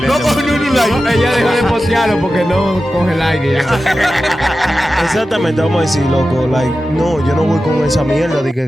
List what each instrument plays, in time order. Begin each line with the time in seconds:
Already playing: violin section D5
0.01 cello section D2, double bass section D2, viola section B3 F4, violin section D6
0.24 double bass section D2, cello section D2, viola section B3 F4
0.46 double bass section D#2, cello section D#2, viola section C4 G4, violin section C6
0.69 double bass section D#2, cello section D#2, viola section C4 G4
0.92 double bass section F1, cello section F2, viola section D4 G#4, violin section A#4 F6
1.15 double bass section F1, cello section F2, viola section D4 G#4, violin section D6
1.38 double bass section F1, cello section F2, viola section D4 G#4, violin section C6
1.60 double bass section F1, cello section F2, viola section D4 G#4, violin section A#5
1.83 double bass section F1, cello section F2, viola section D4 G#4, violin section G#5
2.07 double bass section F1, cello section F2, viola section D4 G#4
2.29 double bass section F#1, cello section F#2, viola section D#4 C5, violin section A4 A5
2.52 double bass section F#1, cello section F#2, viola section D#4 C5, violin section C6
2.74 double bass section G1, cello section G2, viola section D#4 C5, violin section G4 A#5
2.97 double bass section G1, cello section G2, viola section D#4 C5, violin section G#5
3.09 violin section G5
3.20 double bass section G1, cello section G2, viola section D4 B4, violin section B4 F5
3.44 double bass section G1, cello section G2, viola section D4 B4
3.55 violin section D5
3.67 double bass section C2, cello section C3, viola section D#4 G4, violin section C5 D5
3.92 double bass section C2, cello section C3, viola section D#4 G4
4.15 double bass section C2, cello section C3, viola section D#4 G4, violin section C5
4.40 double bass section C2, cello section C3, viola section D#4 G4
4.64 double bass section C2, cello section C3, viola section D#4 G4
4.88 double bass section C2, cello section C3, viola section D#4 G4
5.11 double bass section G2, viola section G3, cello section D#4, violin section G4
5.34 double bass section A#2, viola section A#3, violin section A#4
5.58 double bass section G#2, viola section G#3, violin section G#4
5.81 double bass section G2, viola section G3, violin section G4
6.04 double bass section F2, viola section F3, violin section F4
6.38 double bass section D#2, viola section D#3, violin section D#4
6.48 double bass section D2, viola section D3, cello section B3, violin section D4
6.60 double bass section D#2, viola section D#3, violin section D#4
6.95 double bass section D2, viola section D3, violin section D4
7.17 double bass section F2, viola section F3, violin section F4
7.40 double bass section G#2, viola section G#3, cello section D4, violin section G#4
7.62 double bass section B2, viola section B3, violin section B4
7.85 double bass section C2, cello section D#4, violin section C5
8.09 violin section D#5
8.29 viola section C4 G4, cello section F4, violin section D5 D#5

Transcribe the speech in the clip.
No que coge ni un dijo. like. No, ella dejó de postearlo porque no coge el aire. ya. Exactamente, vamos a decir, loco, like, no, yo no voy con esa mierda de que,